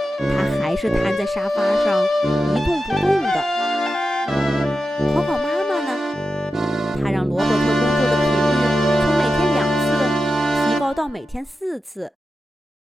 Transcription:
Already playing: D5
0.13 D5
0.18 C#2 A3 D4 E4 C#5
0.52 D5
0.86 A#1 C#5
1.21 D5
1.55 A#3 D4 F4
2.22 D2 A#3 D4 F4
2.56 A5
2.90 G1 G4 G5
2.96 A5
3.03 G4 G5
3.24 F4 F5
3.57 A#3 D4 G4
3.76 F4
3.86 A5
3.94 G5
4.26 C#2 A#3 D4 E4 G4 E5
4.63 D4 D5
4.99 D2
5.71 A3 D4 F4
6.13 G1
6.52 A1 A3 D4 F4
6.94 C#2
7.37 D2 A3 D4 F4 D5

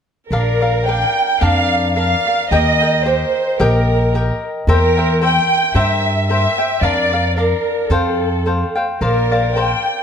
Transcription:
0.31 A#1 D4 A#4 D5 F5
0.61 A#4 D5 F5
0.86 D4 A#4 D5 F5 G5
1.41 F2 D4 A#4 D5 F5
1.95 D4 A#4 D5 F5
2.26 A#4 D5 F5
2.51 D#2 G4 A#4 D#5 G5
2.81 A#4 D#5 G5
3.05 G4 A#4 C5 D#5 G5
3.60 A#1 G4 A#4 D#5 G5
4.14 G4 A#4 D#5 G5
4.67 E2 A#4 C5 E5 G5
4.97 C5 E5 G5
5.21 A#4 C5 E5 G5
5.75 G2 A#4 C5 E5 G5
6.29 A#4 C5 E5 G5
6.58 C5 E5 G5
6.81 F2 D4 A#4 D5 F5
7.12 A#4 D5 F5
7.36 D4 A#4 D5 F5
7.90 F2 A4 C5 F5 G5
8.46 A4 C5 F5 G5
8.75 C5 F5 G5
9.01 A#1 A#4 C5 D5 F5
9.31 C5 D5 F5
9.55 A#4 C5 D5 F5 G5

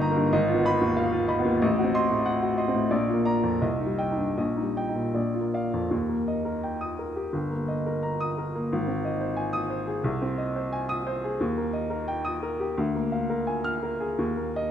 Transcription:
Already playing: G1 G2 A#3 D#4
0.00 D#5 A#5
0.11 A#3
0.16 G2
0.33 G#1 D#5
0.48 F4
0.54 B3
0.65 D#5 B5
0.81 D#2
0.97 F5
1.12 F4
1.28 D#5 B5
1.39 B3
1.45 D#2
1.62 A1 D#5
1.78 F#4
1.84 C4
1.94 D#5 C6
2.10 A2
2.26 F#5
2.42 F#4
2.58 D#5 C6
2.68 C4
2.74 A2
2.91 A#1 D5
3.08 F4
3.13 A#3
3.25 D5 A#5
3.43 F2
3.62 C2 D#5
3.80 D#4
3.86 G3
3.98 D#5 G5
4.11 D#4
4.17 G2
4.38 A#1 D#5
4.56 D#4
4.63 G3
4.77 D#5 G5
4.89 D#4
4.95 A#2
5.15 A#1 D5
5.34 F4
5.41 A#3
5.54 D5 F5
5.74 F2
5.91 D#2
6.09 A#3
6.28 D#5
6.45 A#4
6.63 G5
6.81 D#6
6.99 A#4
7.16 G4
7.33 G1
7.51 A#3
7.68 D#5
7.86 A#4
8.03 A#5
8.20 D#6
8.38 A#4
8.55 A#3
8.72 G#1
8.88 C4
9.05 D#5
9.21 C5
9.37 G#5
9.53 D#6
9.70 C5
9.87 G#4
10.04 C2
10.22 C4
10.38 D#5
10.56 C5
10.73 G#5
10.89 D#6
11.07 C5
11.24 G#4
11.41 D#2
11.58 A#3
11.73 D#5
11.90 A#4
12.08 G5
12.25 D#6
12.43 A#4
12.60 G4
12.78 D2
12.95 A#3
13.12 F5
13.30 A#4
13.47 G#5
13.64 F6
13.83 A#4
14.00 G#4
14.19 D#2
14.37 A#3
14.56 D#5

